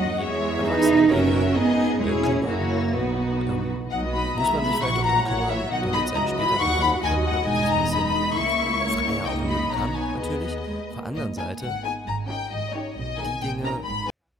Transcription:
Already playing: D#2 F#4 D#5 F#5
0.00 F#3
0.21 E2 G#3 G#4 C#5 E5
0.65 D#4 B4
1.10 F#1 C#4 F#4 A#4 E5
1.55 G#1 B3 D#4 G#4 D#5
2.00 E1 G#3 E4 G#4 C#5
2.23 C#4
2.46 F#1 A#3 E4 F#4 C#5
2.95 B1 B3 D#4 F#4 B4
3.91 B1 B2 F#3 D#4 D#5 F#5
4.05 B3 F#4
4.14 F#3 D#4 B5
4.26 B3 F#4
4.37 B1 B2 B3 E4 E5 A#5
4.49 G#3 G#4
4.60 B3 E4 B5
4.72 G#3 G#4
4.82 A#1 A#2 E3 E4 F#5 C#6
4.94 F#3 F#4
5.05 E3 E4 A#5
5.16 F#3 F#4
5.27 A#1 A#2 E3 E4 C#5 F#5
5.39 F#3 F#4
5.49 E3 E4 E5
5.61 F#3 F#4
5.71 B1 B2 D#3 D#4 D#5 F#5
5.83 F#3 F#4
5.93 D#3 D#4 B5
6.05 F#3 F#4
6.15 C#2 E3 E4 A#5
6.26 F#3 F#4
6.37 E3 E4 B5
6.48 F#3 F#4
6.59 D#2 D#3 D#4 F#5 C#6
6.70 F#3 F#4
6.81 D#3 D#4 B5
6.92 F#3 F#4
7.04 D#2 D#3 D#4 D#5 G#5
7.15 F#3 F#4
7.26 D#3 D#4 F#5
7.36 F#3 F#4
7.48 E1 E2 G#3 D#4 G#5
7.70 A#5
7.92 G#3 D#4 B5
7.99 A#5
8.05 B5
8.36 C#2 C#3 A#3 E4 E5 C#6
8.81 C#5
9.25 C#2 C#3 A#3 D#4 D#5 G5
9.49 B5
9.71 B1 B2 B3 D#4 C#5 A#5
9.96 G#5
10.19 D#2 B3 G#4 B4 D#5
10.68 D#2 G#3
10.93 A#3
11.16 G#1 G#2 D#5
11.39 D#3 B3 D#4 G#4 G#5
11.62 G#1 G#2 F#5
11.84 D#3 B3 D#4 G#4 G#5
12.07 G#1 G#2 A#5
12.29 D#3 C#4 D#4 G4 G5
12.52 G#1 G#2 D#5
12.74 D#3 C#4 D#4 G4 C#5
12.96 B1 B2 D#5
13.19 D#3 B3 D#4 G#4 G#5
13.42 A#1 A#2 G5
13.65 D#3 C#4 D#4 A#4 A#5
13.87 G#1 G#2 B5

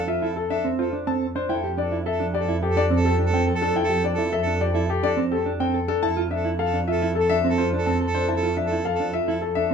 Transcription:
Already playing: F2
0.08 F4 E5
0.19 E4 A4
0.36 A4
0.48 D4 A4 E5
0.65 C4
0.77 F4 A4 C5
0.93 D4
1.07 C4 A4 A5
1.35 D4 C5
1.49 F2 E4 A4 G5
1.64 G4
1.77 D4 A4 D5
1.92 E4
2.06 A4 E5
2.20 D4
2.34 G4 A4 D5
2.48 E4
2.62 G4 A4
2.67 A4
2.77 D4 D5
2.91 C4
2.96 A4
3.05 G4 A4
3.19 D4
3.25 A4
3.33 C4 G5
3.47 A4
3.55 A4
3.61 D4 A4
3.76 E4 G5
3.84 A4
3.90 G4
4.04 D4 D5
4.13 A4
4.18 E4
4.32 A4 E5
4.42 A4
4.46 D4
4.61 G4 D5
4.71 E4 A4
4.89 G4 A4
5.01 D4 A4 D5
5.17 C4
5.30 G4 A4
5.46 D4
5.59 C4 A4 G5
5.74 A4
5.88 D4 A4
6.02 F2 E4 A4 A5
6.17 F4
6.31 D4 A4 E5
6.45 E4
6.59 A4 F5
6.73 D4
6.88 F4 A4 E5
7.02 E4
7.15 A4
7.19 A4
7.29 D4 E5
7.44 C4
7.49 A4
7.58 F4 C5
7.73 D4
7.78 A4
7.86 C4 A5
8.01 A4
8.07 A4
8.15 D4 C5
8.28 E4 A5
8.37 A4
8.43 F4
8.57 D4 E5
8.66 A4
8.72 E4
8.85 A4 F5
8.95 A4
9.00 D4
9.13 F4 E5
9.25 E4 A4
9.41 A4
9.54 D4 A4 E5

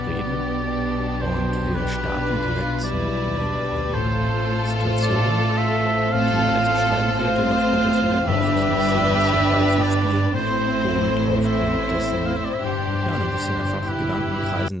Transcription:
Already playing: B1 B2 G3 B3 G4 D5
0.10 B3 D4
0.39 G4
0.67 B3 D4 D5
0.94 D6
1.21 C5 D5
1.49 G4
1.74 B2 D4 G4 B4
2.02 G3
2.29 D4 F4
2.56 G4
2.84 G3 E4 B4 D5
3.12 D6
3.38 D4 D5
3.68 G4
3.94 A1 A2 A3 F4 A4 C5
4.22 C4
4.48 F4
4.75 C5
5.02 A3 D5 F5
5.30 A5
5.57 E5 F5
5.85 C5
6.12 A2 C4 F4 A4 F5
6.40 C4
6.67 F4 A4
6.94 C5
7.20 C4 F4 C5 F5
7.47 A5
7.73 F5
8.00 C5
8.26 G1 G2 D4 G4 B4 E5
8.52 D4
8.78 G4
9.03 D5
9.28 G5
9.53 B5
9.80 D5 G5
10.06 D5
10.33 A1 A2 C4 E4 C5
10.60 C4
10.88 E4
11.15 C5
11.44 C4 E4 C5 E5
11.72 C6
12.01 E5
12.26 F5
12.31 C5
12.36 E5
12.45 D5
12.54 E5
12.62 G1 G2 D4 G4 C5
12.71 G2
12.78 G2
12.87 G2
12.93 G2 G3
13.02 G2
13.19 G2
13.25 G2 G4
13.34 G2
13.41 G2
13.49 G2
13.54 G2 D5
13.65 G2
13.72 G2
13.81 G2
13.85 G2 E4 G4 B4 G5
13.96 G2
14.04 G2
14.11 G2
14.16 G2 D6
14.27 G2
14.35 G2
14.43 G2
14.47 G2 G5
14.58 G2

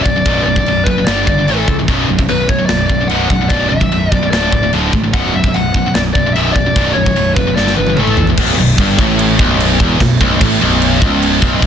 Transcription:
0.03 B0 B1 F#2 D5, kick
0.16 B1 F#2
0.25 B0 B1 F#2 B2, kick, china
0.43 B0 B1 F#2 D5
0.56 B1 F#2, kick
0.65 B0 B1 F#2, china
0.84 F#1 B1 F#2 B4, kick
0.98 B1 F#2
1.04 G1 G2 D5, snare, china
1.09 D3 G3
1.27 G1 G2 D3 D5, kick
1.39 G2 D3
1.47 A1 A2 E3 A4, china
1.51 A3
1.68 C#2 A2 E3, kick
1.79 A2 E3
1.88 B0 B1 F#2 B2, kick, china
2.08 B0 B1 F#2
2.18 B1 F#2, kick
2.28 B0 B1 F#2 B4, china
2.49 B1 F#2 C#5, kick
2.59 B1 F#2
2.66 B0 B1 F#2 D5, snare, china
2.87 B0 B1 F#2 D5, kick
3.01 B1 F#2
3.08 B0 B1 F#2 B2 F#5, china
3.29 B0 B1 F#2 F#5, kick
3.41 B1 F#2
3.49 B0 B1 F#2 B2 D5, kick, china
3.69 B0 B1 F#2 E5
3.81 B1 F#2, kick
3.91 B0 B1 F#2, china
4.12 B0 B1 F#2 D5, kick
4.23 B1 F#2
4.31 D1 D2 A2 D3 D5, snare, china
4.52 D1 D2 A2, kick
4.63 D2 A2
4.73 D1 D2 A2 D3, china
4.93 A1 D2 A2, kick
5.04 D2 A2
5.13 B0 B1 F#2 B2 F#5, kick, china
5.34 B0 B1 F#2 E5
5.44 B1 F#2, kick
5.54 B0 B1 F#2 F#5, china
5.74 B1 F#2, kick
5.86 B1 F#2
5.94 B0 B1 F#2 D5, snare, china
6.14 B0 B1 F#2 D5, kick
6.27 B1 F#2
6.34 B0 B1 F#2 B2 E5, china
6.53 B0 F#2 D5, kick
6.57 B1
6.66 B1 F#2
6.76 B0 B1 F#2 B2, kick, china
6.93 B0 B1 F#2 C#5
7.06 B1 F#2, kick
7.16 B0 B1 F#2, china
7.34 F#1 B1 F#2 B4, kick
7.47 B1 F#2
7.55 G1 G2 D3 G3 D5, snare
7.67 snare
7.76 G1 G2 D3 B4, high tom
7.87 G2 D3, high tom
7.95 A1 A4, mid tom
7.99 A2 E3 A3
8.07 mid tom
8.17 A#1 A2 E3, floor tom
8.27 A2 E3, floor tom
8.37 B0 B1, kick, crash
8.57 B0 B1
8.78 G1 G2, kick, crash
8.98 A1 A2, kick
9.19 crash
9.39 B0 B1, kick
9.60 crash
9.80 E1 E2, kick
10.00 B0 B1, kick, snare, crash
10.21 B0 B1, kick
10.41 A1 A2, kick, crash
10.61 B0 B1
10.82 crash
11.02 C#1 C#2, kick
11.22 crash
11.42 B0 B1, kick
11.62 B0 B1, kick, crash

